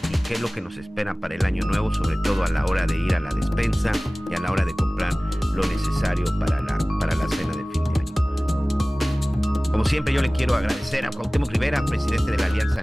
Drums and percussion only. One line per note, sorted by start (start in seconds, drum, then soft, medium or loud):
0.03 snare medium
0.03 closed hi-hat soft
0.03 high conga loud
0.03 shaker medium
0.14 kick loud
0.14 snare loud
0.25 snare medium
0.25 closed hi-hat medium
0.35 snare loud
0.35 open hi-hat loud
0.46 snare medium
1.40 kick loud
1.40 closed hi-hat medium
1.61 closed hi-hat medium
1.61 high bongo medium
1.73 closed hi-hat soft
1.73 high conga loud
1.73 shaker medium
1.94 closed hi-hat medium
2.04 kick medium
2.04 open hi-hat medium
2.04 high bongo medium
2.25 snare loud
2.25 clap loud
2.25 closed hi-hat medium
2.37 high bongo medium
2.46 closed hi-hat medium
2.46 shaker medium
2.57 low conga medium
2.67 closed hi-hat medium
2.79 closed hi-hat soft
2.79 high bongo medium
2.89 closed hi-hat medium
2.89 high conga medium
2.89 shaker medium
3.10 kick loud
3.10 closed hi-hat medium
3.10 high bongo medium
3.31 closed hi-hat medium
3.42 closed hi-hat soft
3.42 high conga medium
3.42 shaker medium
3.52 high bongo medium
3.63 closed hi-hat medium
3.73 kick medium
3.73 open hi-hat medium
3.85 high bongo soft
3.94 snare loud
3.94 clap medium
3.94 closed hi-hat medium
4.05 low conga medium
4.15 closed hi-hat medium
4.26 high bongo medium
4.36 closed hi-hat medium
4.47 closed hi-hat soft
4.47 low conga medium
4.57 kick loud
4.57 closed hi-hat medium
4.57 high bongo medium
4.57 high conga medium
4.69 shaker medium
4.79 kick loud
4.79 closed hi-hat medium
5.00 closed hi-hat medium
5.00 high bongo medium
5.11 closed hi-hat soft
5.11 high conga loud
5.11 shaker medium
5.32 closed hi-hat medium
5.32 high bongo medium
5.42 kick medium
5.42 open hi-hat medium
5.63 snare loud
5.63 clap medium
5.63 closed hi-hat medium
5.74 high bongo medium
5.84 closed hi-hat medium
5.84 shaker medium
5.96 low conga medium
6.05 closed hi-hat medium
6.05 high bongo medium
6.17 closed hi-hat soft
6.26 closed hi-hat medium
6.26 high conga medium
6.26 shaker medium
6.47 kick loud
6.47 closed hi-hat medium
6.47 high bongo medium
6.59 low conga medium
6.69 closed hi-hat medium
6.80 closed hi-hat soft
6.80 high bongo medium
6.80 high conga loud
6.80 shaker medium
7.01 closed hi-hat medium
7.11 kick medium
7.11 open hi-hat medium
7.22 high bongo medium
7.32 snare loud
7.32 clap medium
7.32 closed hi-hat medium
7.43 low conga medium
7.53 closed hi-hat soft
7.53 high bongo soft
7.74 closed hi-hat medium
7.85 closed hi-hat soft
7.85 low conga medium
7.95 kick loud
7.95 closed hi-hat medium
7.95 high bongo medium
7.95 high conga medium
8.07 shaker medium
8.16 kick loud
8.16 closed hi-hat medium
8.37 closed hi-hat medium
8.37 high bongo soft
8.48 closed hi-hat soft
8.48 high conga medium
8.48 shaker medium
8.70 closed hi-hat medium
8.80 kick medium
8.80 open hi-hat loud
8.80 high bongo medium
9.01 snare loud
9.01 clap medium
9.01 closed hi-hat medium
9.12 high bongo soft
9.22 closed hi-hat soft
9.22 shaker medium
9.34 low conga medium
9.43 closed hi-hat medium
9.55 closed hi-hat soft
9.55 high bongo medium
9.65 closed hi-hat medium
9.65 high conga medium
9.65 shaker medium
9.86 kick loud
9.86 closed hi-hat medium
9.86 high bongo soft
10.07 closed hi-hat medium
10.18 closed hi-hat soft
10.18 high conga medium
10.18 shaker medium
10.27 high bongo medium
10.39 closed hi-hat medium
10.49 kick medium
10.49 open hi-hat loud
10.60 high bongo soft
10.70 snare loud
10.70 clap medium
10.70 closed hi-hat medium
10.82 low conga medium
10.91 closed hi-hat medium
11.02 high bongo medium
11.12 closed hi-hat medium
11.24 closed hi-hat soft
11.24 low conga medium
11.33 kick loud
11.33 closed hi-hat medium
11.33 high bongo medium
11.33 high conga medium
11.45 shaker medium
11.55 kick loud
11.55 closed hi-hat medium
11.76 closed hi-hat medium
11.76 high bongo medium
11.87 closed hi-hat soft
11.87 high conga medium
11.87 shaker medium
12.08 closed hi-hat medium
12.08 high bongo medium
12.18 kick medium
12.18 open hi-hat loud
12.39 snare loud
12.39 clap medium
12.39 closed hi-hat medium
12.51 high bongo medium
12.60 closed hi-hat medium
12.60 shaker medium
12.71 low conga medium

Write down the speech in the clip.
y qué es lo que nos espera para el año nuevo, sobre todo a la hora de ir a la despensa y a la hora de comprar lo necesario para la, para la cena de fin de año. Como siempre, yo le quiero agradecer a Cuauhtémoc Rivera, presidente de la Alianza